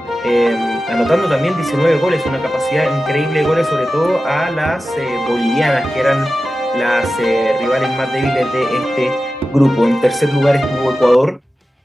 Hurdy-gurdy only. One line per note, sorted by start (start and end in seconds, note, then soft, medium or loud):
0.08 0.28 A#4 medium
0.28 0.46 C5 medium
0.46 0.87 G5 medium
0.87 1.07 F5 medium
1.06 1.48 D#5 loud
1.48 1.68 D5 medium
1.68 2.07 C5 medium
2.07 2.27 C5 medium
2.27 2.47 A#4 medium
2.46 2.86 C5 medium
2.85 3.06 D#5 medium
3.06 3.25 G5 medium
3.25 3.45 G5 medium
3.45 3.87 D#5 medium
3.87 4.09 D5 medium
4.09 4.49 C5 medium
4.88 5.08 A#4 medium
5.08 5.26 C5 medium
5.26 5.64 G5 loud
5.64 5.85 F5 loud
5.84 6.26 D#5 loud
6.26 6.45 D5 medium
6.45 6.85 C5 medium
6.85 7.03 C5 medium
7.03 7.23 A#4 loud
7.23 7.64 C5 medium
7.63 7.84 D#5 medium
7.84 8.04 G5 medium
8.04 8.25 G5 medium
8.25 8.45 F5 loud
8.43 8.63 D#5 medium
8.62 8.83 D5 medium
8.83 9.25 C5 medium
9.65 9.84 A#4 medium
9.84 10.04 C5 medium
10.04 10.42 G5 medium
10.42 10.62 F5 medium
10.62 11.02 D#5 loud
11.02 11.15 D5 medium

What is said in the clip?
eh, anotando también 19 goles, una capacidad increíble de goles, sobre todo a las bolivianas, que eran las rivales más débiles de este grupo. En tercer lugar estuvo Ecuador,